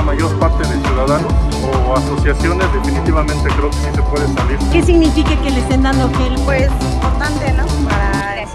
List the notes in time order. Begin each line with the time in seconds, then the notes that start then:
Already playing: D3 A#3 G4 A#4
0.08 G4, closed hi-hat
0.19 G2, open hi-hat
0.30 G4, closed hi-hat
0.41 A3 F4 A4, kick, closed hi-hat, tambourine
0.52 D3, tambourine
0.63 D2 D3, open hi-hat, tambourine
0.75 closed hi-hat, tambourine, high conga
0.85 D3, kick, clap, closed hi-hat, tambourine
0.96 A2, closed hi-hat, tambourine
1.07 D2, open hi-hat, tambourine, high conga
1.19 E3, closed hi-hat, tambourine
1.29 kick, closed hi-hat, tambourine
1.41 D3, closed hi-hat, tambourine
1.52 D2 D3, open hi-hat, tambourine
1.63 D2, closed hi-hat, tambourine
1.74 C3, kick, clap, closed hi-hat, tambourine
1.85 D3, tambourine
1.96 D2, open hi-hat, tambourine, high conga
2.07 D3, closed hi-hat, tambourine
2.18 kick, closed hi-hat, tambourine
2.29 D3, closed hi-hat, tambourine
2.40 D2 D3, open hi-hat, tambourine
2.51 closed hi-hat, tambourine
2.62 D3, kick, clap, closed hi-hat, tambourine
2.73 A2, closed hi-hat, tambourine
2.84 D2, open hi-hat, tambourine, high conga
2.95 E3, closed hi-hat, tambourine
3.06 kick, closed hi-hat, tambourine, high conga
3.17 D3, clap, closed hi-hat, tambourine
3.28 D2 D3, open hi-hat, tambourine
3.39 D2, closed hi-hat, tambourine
3.50 C3, kick, clap, closed hi-hat, tambourine
3.61 D3, closed hi-hat, tambourine
3.72 D2, open hi-hat, tambourine
3.83 D3, closed hi-hat, tambourine
3.94 C3 G3 E4 G4, kick, closed hi-hat, tambourine
4.05 C3, tambourine
4.16 C2 C3, open hi-hat, tambourine
4.27 closed hi-hat, tambourine, high conga
4.38 C3, kick, clap, closed hi-hat, tambourine
4.49 G2, closed hi-hat, tambourine
4.60 C2, open hi-hat, tambourine, high conga
4.71 D3, closed hi-hat, tambourine
4.82 kick, closed hi-hat, tambourine
4.94 C3, closed hi-hat, tambourine
5.04 C2 C3, open hi-hat, tambourine
5.15 C2, closed hi-hat, tambourine
5.27 A#2, kick, clap, closed hi-hat, tambourine
5.38 C3, tambourine
5.49 C2, open hi-hat, tambourine, high conga
5.60 C3, closed hi-hat, tambourine
5.71 kick, closed hi-hat, tambourine
5.82 C3, closed hi-hat, tambourine
5.93 C2 C3, open hi-hat, tambourine
6.04 closed hi-hat, tambourine, high conga
6.15 C3, kick, clap, closed hi-hat, tambourine
6.26 G2, closed hi-hat, tambourine
6.37 C2, open hi-hat, tambourine, high conga
6.48 D3, closed hi-hat, tambourine
6.59 kick, closed hi-hat, tambourine, high conga
6.70 C3, clap, closed hi-hat, tambourine
6.81 C2 C3, open hi-hat, tambourine
6.92 C2, closed hi-hat, tambourine
7.03 A#2, kick, clap, closed hi-hat, tambourine
7.14 C3, closed hi-hat, tambourine
7.25 G1, open hi-hat, tambourine
7.36 C3, closed hi-hat, tambourine
7.47 D3 A3 F4 A4, kick, closed hi-hat, tambourine
7.58 D3, tambourine
7.69 D2 D3, open hi-hat, tambourine
7.80 closed hi-hat, tambourine, high conga
7.91 D3, kick, clap, closed hi-hat, tambourine
8.02 A2, closed hi-hat, tambourine
8.13 D2, open hi-hat, tambourine, high conga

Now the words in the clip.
mayor parte de ciudadanos o asociaciones, definitivamente creo que sí se puede salir. ¿Qué significa que le estén dando gel? Pues importante, ¿no? Para